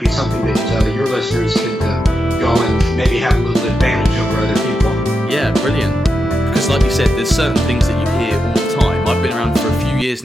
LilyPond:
<<
  \new Staff \with { instrumentName = "Alto saxophone" } { \time 4/4 \key a \minor \tempo 4 = 120 e'4 g'4 g'8 a'4 r8 | e'4 g'4 g'4 d'4 | e'4 g'4 g'8 e'8 d'4 | e'4 g'4 g'8 e'8 d'4 |
f'4 a'4 a'8 f'8 d'4 | }
  \new Staff \with { instrumentName = "Grand piano" } { \time 4/4 \key a \minor <g c' e' a'>8 r16 <g c' e' g'>4. r4 r16 <g c' e' a'>16 r16 | <g b e' b'>8 r16 <g b e' a'>4. r4 r16 <g c' e' a'>8 | <g c' e'>16 r16 <g c' e' a'>8. r16 <g c' e' g'>4. r4 | <g b e' b'>16 r16 <g b e' d''>8. r16 <g b e' d''>4. r8 <a d' f' c''>8~ |
<a d' f' c''>16 r16 <a d' f' c''>8. r16 <a d' f' c''>4. r4 | }
  \new Staff \with { instrumentName = "Grand piano" } { \clef bass \time 4/4 \key a \minor a,4. r2 r8 | e4. r2 r8 | a,4. r2 r8 | e4. r2 r8 |
r1 | }
  \new Staff \with { instrumentName = "Picked electric bass" } { \clef bass \time 4/4 \key a \minor a,,8. c,16 r16 a,,16 a,8 r8 a,,8 r8 f,,8 | e,,8. e,,16 r16 e,,16 e,8 r8 a,,8 r16 b,,16 a,,16 g,,16 | a,,8 a,,8 r8 a,,8 a,8 r16 a,,16 r16 a,,16 g,,16 f,,16 | e,,8 e,,8 r16 g,,16 r16 e,,8 r16 b,,8 e,,8 f,,8~ |
f,,8 f,,8 r8 f,,8 f,8 r16 d,16 r16 f,,16 b,,16 c,16 | }
  \new DrumStaff \with { instrumentName = "Drums" } \drummode { \time 4/4 <hh bd>8 hh8 <hh sn>8 <hh bd>8 hh8 hh8 <hh sn>8 hh8 | <hh bd>8 hh8 <hh sn>8 <hh bd>8 <hh bd>8 <hh bd>8 <hh sn>8 <hh bd>8 | <cymc bd>8 hh8 <hh sn>8 <hh bd>8 hh8 hh8 <hh sn>8 hh8 | <hh bd>8 hh8 <hh sn>8 <hh bd>8 <hh bd>8 <hh bd>8 <hh sn>8 <hh bd>8 |
hh8 hh8 <hh sn>8 <hh bd>8 hh8 hh8 <hh sn>8 hh8 | }
>>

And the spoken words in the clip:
be something that your listeners could uh, go and maybe have a little advantage over other people. Yeah, brilliant. Because, like you said, there's certain things that you hear all the time. I've been around for a few years